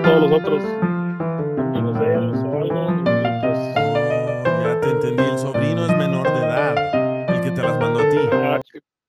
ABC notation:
X:1
M:4/4
L:1/16
Q:1/4=85
K:F
V:1 name="Grand piano"
F12 z4 | [K:Bb] d f e2 f d e d c A B2 c2 d2 | e2 c e d f e2 d2 c B A B c2 |]
V:2 name="Grand piano" clef=bass
F,2 G, A, F,2 E, D, C, B,, A,, B,, C, D, E, F, | [K:Bb] B,,2 C,2 D,4 =E,2 D,2 C,2 B,,2 | F,2 E,2 D,2 C,2 F,2 E,2 D,2 C,2 |]